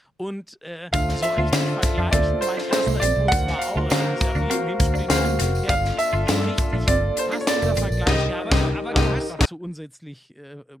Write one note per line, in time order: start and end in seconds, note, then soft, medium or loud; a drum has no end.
0.92 1.14 D2 medium
0.92 2.97 D4 medium
0.92 1.03 D4 medium
0.92 2.97 F4 medium
0.92 1.30 F4 medium
0.92 2.97 A4 medium
0.92 1.30 A4 medium
0.92 1.31 C5 medium
0.92 1.31 E5 medium
0.92 1.24 F5 medium
0.92 kick loud
0.92 closed hi-hat medium
0.92 tambourine soft
1.09 snare soft
1.09 tambourine soft
1.22 2.15 E5 medium
1.22 muted clean electric guitar stroke soft
1.22 closed hi-hat medium
1.22 tambourine soft
1.38 1.48 D2 medium
1.38 1.47 F4 medium
1.52 1.73 D3 loud
1.52 1.62 F4 medium
1.52 1.89 F4 medium
1.52 1.89 A4 medium
1.52 1.90 C5 medium
1.52 1.90 E5 medium
1.52 snare loud
1.52 closed hi-hat medium
1.52 tambourine medium
1.68 muted clean electric guitar stroke soft
1.82 kick medium
1.82 snare soft
1.82 closed hi-hat medium
1.82 tambourine soft
1.98 2.08 F2 medium
1.98 2.07 D4 medium
2.11 2.33 D2 medium
2.11 2.22 C4 medium
2.11 2.49 F4 medium
2.11 2.49 A4 medium
2.11 2.49 C5 medium
2.11 2.39 D5 medium
2.11 2.50 E5 medium
2.11 kick medium
2.11 closed hi-hat medium
2.41 2.69 C5 medium
2.41 muted clean electric guitar stroke soft
2.41 closed hi-hat medium
2.41 tambourine soft
2.57 2.66 D4 medium
2.57 snare soft
2.71 3.08 F4 medium
2.71 3.09 A4 medium
2.71 3.02 C5 medium
2.71 3.09 C5 medium
2.71 3.09 E5 medium
2.71 muted clean electric guitar stroke soft
2.71 snare loud
2.71 closed hi-hat medium
2.71 tambourine medium
2.86 2.97 C2 medium
2.86 2.96 A3 medium
2.86 tambourine soft
3.00 3.12 A#1 medium
3.00 3.11 C4 medium
3.00 3.31 D5 medium
3.00 closed hi-hat medium
3.00 tambourine soft
3.17 3.27 C2 medium
3.28 3.52 D2 medium
3.28 3.41 D4 medium
3.28 3.67 F#4 medium
3.28 5.36 F#4 medium
3.28 3.67 A#4 medium
3.28 3.68 C5 medium
3.28 3.68 F5 medium
3.28 3.60 F#5 loud
3.28 kick loud
3.28 closed hi-hat medium
3.28 tambourine soft
3.32 5.36 A#3 medium
3.32 5.36 A#4 medium
3.47 snare soft
3.58 5.34 F5 medium
3.58 muted clean electric guitar stroke soft
3.58 closed hi-hat medium
3.58 tambourine soft
3.76 3.86 D2 loud
3.76 3.86 F4 medium
3.90 4.11 D3 loud
3.90 4.00 F4 medium
3.90 4.27 F#4 medium
3.90 4.27 A#4 medium
3.90 4.27 C5 medium
3.90 4.28 F5 medium
3.90 snare loud
3.90 closed hi-hat medium
3.90 tambourine medium
4.06 muted clean electric guitar stroke soft
4.20 kick medium
4.20 closed hi-hat medium
4.20 tambourine soft
4.35 4.45 D2 medium
4.35 4.44 D4 medium
4.35 tambourine soft
4.49 4.59 C4 medium
4.49 4.86 F#4 medium
4.49 4.86 A#4 medium
4.49 4.87 C5 medium
4.49 4.87 F5 medium
4.49 closed hi-hat medium
4.80 5.00 D2 medium
4.80 muted clean electric guitar stroke soft
4.80 kick medium
4.80 closed hi-hat medium
4.80 tambourine soft
4.94 5.03 D4 medium
4.94 tambourine soft
5.08 5.41 D2 medium
5.08 5.45 F#4 loud
5.08 5.46 A#4 medium
5.08 5.46 C5 medium
5.08 5.47 F5 loud
5.08 muted clean electric guitar stroke soft
5.08 snare loud
5.08 closed hi-hat medium
5.08 tambourine medium
5.24 5.33 A#3 medium
5.24 tambourine medium
5.39 5.60 F1 medium
5.39 5.48 C4 medium
5.39 5.67 F#5 medium
5.39 snare soft
5.39 closed hi-hat medium
5.39 tambourine soft
5.55 tambourine soft
5.68 5.90 G1 loud
5.68 6.05 A#3 medium
5.68 5.77 D4 medium
5.68 7.73 D4 medium
5.68 6.05 F4 medium
5.68 7.74 F4 medium
5.68 7.73 A4 medium
5.68 6.05 D5 medium
5.68 5.97 F5 loud
5.68 kick loud
5.68 closed hi-hat medium
5.68 tambourine soft
5.85 snare soft
5.85 tambourine soft
5.97 6.90 E5 loud
5.97 muted clean electric guitar stroke soft
5.97 closed hi-hat medium
5.97 tambourine soft
6.13 6.23 G1 medium
6.13 6.22 F4 medium
6.27 6.49 G2 medium
6.27 6.65 A#3 medium
6.27 6.37 F4 medium
6.27 6.65 F4 medium
6.27 6.65 A4 medium
6.27 6.65 D5 medium
6.27 snare loud
6.27 closed hi-hat medium
6.27 tambourine medium
6.42 muted clean electric guitar stroke soft
6.58 kick medium
6.58 closed hi-hat medium
6.58 tambourine soft
6.73 6.83 A#1 medium
6.73 6.82 D4 medium
6.87 7.08 G1 medium
6.87 7.24 A#3 medium
6.87 6.97 C4 medium
6.87 7.24 F4 medium
6.87 7.24 A4 medium
6.87 7.15 D5 medium
6.87 7.25 D5 medium
6.87 kick loud
6.87 closed hi-hat medium
7.17 7.24 C5 medium
7.17 muted clean electric guitar stroke soft
7.17 closed hi-hat medium
7.17 tambourine soft
7.31 7.42 D4 medium
7.31 tambourine soft
7.41 7.48 C#5 medium
7.47 7.84 F4 medium
7.47 7.84 A4 medium
7.47 7.84 A#4 medium
7.47 8.09 D5 medium
7.47 7.84 D5 medium
7.47 muted clean electric guitar stroke soft
7.47 snare loud
7.47 closed hi-hat medium
7.47 tambourine medium
7.62 7.72 F1 medium
7.62 7.71 A#3 medium
7.62 tambourine medium
7.76 7.87 A1 medium
7.76 7.86 C4 medium
7.76 closed hi-hat medium
7.76 tambourine soft
7.91 8.06 A#1 medium
7.91 tambourine soft
8.06 8.27 C2 medium
8.06 8.23 C4 medium
8.06 8.26 D#4 medium
8.06 8.22 D#4 loud
8.06 8.27 G4 medium
8.06 8.22 G4 medium
8.06 8.27 A#4 medium
8.06 9.46 D#5 medium
8.06 kick medium
8.06 snare loud
8.06 crash medium
8.50 8.71 C2 loud
8.50 8.66 C4 medium
8.50 8.71 D#4 medium
8.50 8.67 D#4 medium
8.50 8.71 G4 medium
8.50 8.67 G4 medium
8.50 8.72 A#4 medium
8.50 kick loud
8.50 snare loud
8.94 9.16 C2 medium
8.94 9.12 C4 medium
8.94 9.15 D#4 loud
8.94 9.12 D#4 loud
8.94 9.15 G4 medium
8.94 9.12 G4 loud
8.94 9.16 A#4 medium
8.94 kick loud
8.94 snare loud
9.39 9.46 B1 medium
9.39 9.46 C#4 loud
9.39 9.46 D#4 loud
9.39 9.46 F#4 loud
9.39 9.46 G#4 medium
9.39 9.46 A4 loud
9.39 9.46 C#5 loud
9.39 kick medium
9.39 snare medium
9.39 crash medium